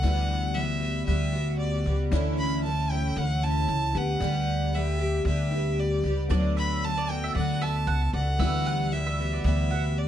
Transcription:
Already playing: violin F#5
0.01 upright bass D2, twelve-string acoustic guitar D3 E3 G3 B3 F#4, felt piano G3 B3 E4 F#4
0.06 felt piano B4
0.54 twelve-string acoustic guitar E3 G3 B3 F#4, violin E5
0.80 twelve-string acoustic guitar G3 B3 F#4
1.06 upright bass D2, twelve-string acoustic guitar E3 G3 B3 F#4, violin E5
1.33 twelve-string acoustic guitar G3 B3 F#4
1.59 violin D5
1.84 upright bass C#2, twelve-string acoustic guitar G3 B3 F#4
2.10 upright bass D2, twelve-string acoustic guitar D3 E3 A3 C#4 E4, felt piano C#4 E4 A4
2.38 violin B5
2.63 twelve-string acoustic guitar E3 A3 C#4 E4, violin A5
2.90 twelve-string acoustic guitar A3 C#4 E4, violin G5
3.16 upright bass D2, twelve-string acoustic guitar E3 A3 C#4 E4, violin F#5
3.42 twelve-string acoustic guitar A3 C#4 E4, violin A5
3.68 upright bass C#2
3.93 upright bass D2, twelve-string acoustic guitar B3 G4, felt piano D4 G4 B4
3.97 twelve-string acoustic guitar G3, violin F#5
4.20 upright bass D2, twelve-string acoustic guitar D3 G3 B3 G4
4.73 twelve-string acoustic guitar D3 G3 B3 G4, violin E5
4.99 twelve-string acoustic guitar G3 B3 G4
5.25 upright bass D2, twelve-string acoustic guitar D3 G3 B3 G4, violin E5
5.50 twelve-string acoustic guitar G3 B3 G4, felt piano D4 G4 B4
5.79 violin D5
6.04 upright bass C#2, twelve-string acoustic guitar G3 B3 G4
6.28 upright bass D2, twelve-string acoustic guitar D3 F#3 A3 B3 F#4, felt piano A3 B3 D4 F#4, mandolin D5
6.32 felt piano B4
6.57 mandolin E5, violin B5
6.82 twelve-string acoustic guitar F#3 A3 B3 F#4, violin A5
6.98 mandolin D5
7.08 twelve-string acoustic guitar A3 B3 F#4, violin G5
7.24 mandolin E5
7.35 upright bass D2, twelve-string acoustic guitar F#3 A3 B3 F#4, mandolin D5, violin F#5
7.61 twelve-string acoustic guitar A3 B3 F#4, mandolin E5, violin A5
7.87 upright bass C#2, mandolin F#5
8.13 upright bass C#2, twelve-string acoustic guitar A3 B3 F#4, mandolin D5, violin F#5
8.38 upright bass D2, twelve-string acoustic guitar D3 E3 G3 B3 F#4, felt piano G3 B3 E4 F#4 A4, mandolin E5
8.48 felt piano B4
8.66 mandolin F#5
8.92 twelve-string acoustic guitar E3 G3 B3 F#4, violin E5
9.06 mandolin E5
9.18 twelve-string acoustic guitar G3 B3 F#4
9.33 mandolin D5
9.44 upright bass D2, twelve-string acoustic guitar E3 G3 B3 F#4, violin E5
9.70 twelve-string acoustic guitar G3 B3 F#4, mandolin F#5
9.98 violin D5

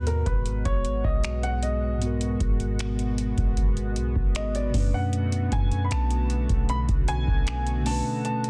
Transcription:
Already playing: 808-style bass D#2, tine electric piano G#2 G#3 B3 F#4 B4, analog synth pad B2 G#3 B3 F#4
0.07 grand piano A#4, closed hi-hat
0.26 808-style bass G#1, grand piano B4, kick, closed hi-hat
0.46 closed hi-hat
0.65 808-style bass G#1, grand piano C#5, kick, closed hi-hat
0.85 closed hi-hat
1.04 808-style bass B1, grand piano D#5, kick
1.24 finger snap, closed hi-hat
1.43 grand piano F#5, closed hi-hat
1.63 grand piano D#5, closed hi-hat
1.98 tine electric piano G#2 G#3, closed hi-hat
2.02 tine electric piano B3 F#4
2.07 tine electric piano A#4
2.21 closed hi-hat
2.40 808-style bass G#1, kick, closed hi-hat
2.60 closed hi-hat
2.79 finger snap, closed hi-hat
2.99 closed hi-hat
3.18 closed hi-hat
3.38 808-style bass G#1, kick, closed hi-hat
3.57 kick, closed hi-hat
3.77 closed hi-hat
3.96 808-style bass B1, closed hi-hat
4.16 808-style bass G#1, kick
4.35 grand piano D#5, finger snap, closed hi-hat
4.55 grand piano D5, closed hi-hat
4.70 808-style bass F#2, tine electric piano B2 A3, analog synth pad D3 A3 F#4, kick, open hi-hat
4.75 tine electric piano C#4 D4
4.80 tine electric piano B4
4.94 grand piano F#5
5.13 closed hi-hat
5.32 closed hi-hat
5.52 808-style bass F#2, grand piano G#5, kick, closed hi-hat
5.72 closed hi-hat
5.85 grand piano B5
5.91 808-style bass B1, grand piano A5, finger snap, closed hi-hat
6.11 closed hi-hat
6.30 closed hi-hat
6.49 808-style bass B1, kick, closed hi-hat
6.69 grand piano B5, closed hi-hat
6.88 808-style bass B1, kick, closed hi-hat
7.08 grand piano G#5, closed hi-hat
7.27 808-style bass B1, kick
7.47 finger snap, closed hi-hat
7.67 closed hi-hat
7.82 tine electric piano B2 A3
7.86 tine electric piano C#4 D4, grand piano A5, open hi-hat
7.91 tine electric piano B4
8.25 grand piano A5, closed hi-hat
8.44 closed hi-hat

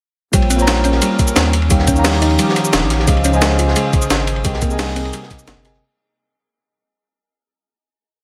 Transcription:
0.32 sub bass A#1, analog synth pad G3 C#4 A#4, synth arpeggio sound G3, tine electric piano A#3 F4 C5 C#5 G5, kick, closed hi-hat, ride, shaker
0.42 ride
0.50 synth arpeggio sound C4, closed hi-hat, ride, shaker
0.56 tine electric piano A#3 F4 C5, shaker
0.61 tine electric piano C#5 A#5
0.67 synth arpeggio sound G3, snare, closed hi-hat, ride, shaker
0.84 synth arpeggio sound C#4, closed hi-hat, ride, shaker
0.92 snare
1.02 synth arpeggio sound G3, closed hi-hat, ride, shaker
1.19 kick, closed hi-hat, ride, shaker
1.28 ride, shaker
1.36 sub bass D#2, synth arpeggio sound C4, snare, closed hi-hat, ride, shaker
1.53 analog synth pad F3 D#4 G4, closed hi-hat, ride
1.62 ride
1.69 sub bass D#2, tine electric piano D#3 D#4 C#5 F5 G5, synth arpeggio sound G3, kick, closed hi-hat, ride, shaker
1.79 snare
1.87 synth arpeggio sound C#4, kick, closed hi-hat, ride, shaker
1.93 tine electric piano D#3 D#4 C#5, shaker
1.98 tine electric piano F5 A#5
2.04 synth arpeggio sound G3, snare, closed hi-hat, open hi-hat, shaker
2.13 snare
2.22 synth arpeggio sound D#4, closed hi-hat, ride, shaker
2.31 ride
2.39 synth arpeggio sound G3, closed hi-hat, ride, shaker
2.49 snare
2.56 snare, closed hi-hat, ride, shaker
2.65 shaker
2.73 sub bass D#1, synth arpeggio sound C#4, snare, closed hi-hat, ride, shaker
2.82 sub bass A#1
2.90 snare, closed hi-hat, ride
2.99 snare
3.06 sub bass C#2, tine electric piano C#3 C#4 C5 D#5 F5, synth arpeggio sound G#3, analog synth pad G#4 C5, kick, closed hi-hat, ride, shaker
3.17 ride
3.25 synth arpeggio sound C#4, closed hi-hat, ride, shaker
3.30 tine electric piano C#3 C#4 C5, shaker
3.35 tine electric piano D#5 G#5
3.42 synth arpeggio sound G#3, snare, closed hi-hat, ride, shaker
3.59 synth arpeggio sound F4, closed hi-hat, ride, shaker
3.68 snare
3.76 synth arpeggio sound G#3, closed hi-hat, ride, shaker
3.93 kick, closed hi-hat, ride, shaker
4.02 ride, shaker
4.10 sub bass G#1, synth arpeggio sound C#4, snare, closed hi-hat, ride, shaker
4.27 closed hi-hat, ride
4.36 ride
4.43 sub bass C2, tine electric piano C3 C4 G#4 A#4 D#5 G5, synth arpeggio sound G3, analog synth pad A#3 D#4 G#4, kick, closed hi-hat, ride, shaker
4.54 snare
4.62 synth arpeggio sound A#3, kick, closed hi-hat, ride, shaker
4.68 tine electric piano C3 C4 G#4 A#4, shaker
4.72 tine electric piano D#5 G#5
4.79 synth arpeggio sound G3, snare, closed hi-hat, open hi-hat, shaker
4.88 snare
4.96 synth arpeggio sound C4, closed hi-hat, ride, shaker
5.05 ride
5.13 synth arpeggio sound G3, closed hi-hat, ride, shaker
5.23 snare
5.30 kick, snare, closed hi-hat, ride, shaker
5.39 shaker
5.48 sub bass G1, synth arpeggio sound A#3, snare, closed hi-hat, ride, shaker
5.57 sub bass G1
5.63 tine electric piano C3 C4 G#4 A#4 D#5 G#5, snare, closed hi-hat, ride
5.73 snare

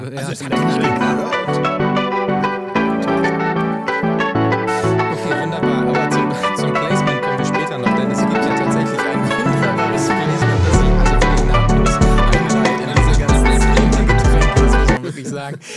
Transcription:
0.52 synth keys D3 A3 B3 F#4, analog synth pad F#3 D4 B4
0.84 clean electric guitar F#4 A4
1.00 synth keys D3 A3 B3 F#4, clean electric guitar G4 B4
1.33 clean electric guitar B4 D5
1.48 synth keys D3 A3 B3 F#4
1.65 clean electric guitar C#5 E5
1.79 synth keys D3 G3 B3 F#4, analog synth pad G3 F#4
1.97 clean electric guitar B4 D5
2.12 clean electric guitar G4 B4
2.28 synth keys D3 G3 B3 F#4
2.44 clean electric guitar G4 B4
2.75 synth keys E3 A3 C#4 G4, analog synth pad C#4 A4, clean electric guitar G4 B4
3.07 synth keys E3 A3 C#4 G4
3.24 clean electric guitar F#4 A4
3.40 clean electric guitar F#4 A4
3.56 synth keys E3 A3 C#4 G4
3.88 clean electric guitar G4 B4
4.03 synth keys E3 A3 C#4 G4
4.20 clean electric guitar A4 C#5
4.35 synth keys A2 E3 A3 C#4 F#4, analog synth pad A2 F#3 E4 A4
4.52 clean electric guitar G4 B4
4.67 clean electric guitar F#4 A4
4.83 synth keys A2 E3 A3 C#4 F#4
4.99 clean electric guitar F#4 A4
5.31 clean electric guitar D4 F#4
5.63 synth keys D3 A3 B3 F#4, analog synth pad D4 B4
5.95 clean electric guitar F#4 A4
6.11 synth keys D3 A3 B3 F#4, clean electric guitar G4 B4
6.43 clean electric guitar B4 D5
6.58 synth keys D3 A3 B3 F#4
6.75 clean electric guitar C#5 E5
6.90 synth keys D3 G3 B3 F#4, analog synth pad G3 F#4
7.07 clean electric guitar B4 D5
7.23 clean electric guitar G4 B4
7.39 synth keys D3 G3 B3 F#4
7.54 clean electric guitar G4 B4
7.86 synth keys C#3 G3 A3 E4, analog synth pad C#4 A4, clean electric guitar G4 B4
8.18 synth keys C#3 G3 A3 E4, riser
8.35 clean electric guitar F#4 A4
8.50 clean electric guitar F#4 A4
8.66 synth keys C#3 G3 A3 E4
8.99 clean electric guitar G4 B4
9.14 synth keys C#3 G3 A3 E4
9.31 clean electric guitar A4 C#5
9.45 analog synth pad A2 F#3 E4, synth keys C#3 F#3 A3 E4
9.63 clean electric guitar G4 B4
9.78 clean electric guitar F#4 A4
9.94 synth keys C#3 F#3 A3 E4
10.10 clean electric guitar F#4 A4, high tom
10.26 mid tom
10.41 clean electric guitar D4 F#4, mid tom
10.58 floor tom
10.73 808-style bass D1, synth keys D3 F#3 A3 F#4, analog synth pad D3 A3 F#4, impact, low conga, shaker
11.06 clean electric guitar F#4 A4, shaker
11.21 synth keys D3 F#3 A3 F#4, clean electric guitar G4 B4, finger snap, cross-stick, low bongo, shaker
11.37 high bongo, shaker
11.54 clean electric guitar B4 D5, mid tom
11.69 808-style bass E1, synth keys D3 F#3 A3 F#4, shaker
11.86 clean electric guitar C#5 E5, shaker
12.01 808-style bass D1, synth keys D3 F#3 A3 F#4, low conga, shaker
12.18 clean electric guitar B4 D5
12.32 clean electric guitar G4 B4, finger snap, cross-stick, low bongo, low conga, shaker
12.49 synth keys D3 F#3 A3 F#4, shaker
12.65 clean electric guitar F#4 B4, finger snap, cross-stick, high bongo, low bongo, shaker
12.96 808-style bass F#1, clean electric guitar G4 B4, finger snap, cross-stick, mid tom, shaker
13.14 shaker
13.28 808-style bass G1, analog synth pad B2 G4, synth keys D3 A3 B3 G4, low conga, shaker
13.45 clean electric guitar F#4 A4
13.61 clean electric guitar F#4 A4, shaker
13.77 synth keys D3 A3 B3 G4, finger snap, cross-stick, low bongo, shaker
13.92 high bongo, shaker
14.09 clean electric guitar G4 B4, mid tom
14.24 808-style bass F#1, synth keys D3 A3 B3 G4, shaker
14.41 clean electric guitar B4 D5, shaker
14.56 808-style bass G1, synth keys D3 A3 B3 G4, low conga, shaker
14.73 clean electric guitar G4 B4
14.88 clean electric guitar F#4 A4, finger snap, cross-stick, low bongo, low conga, shaker

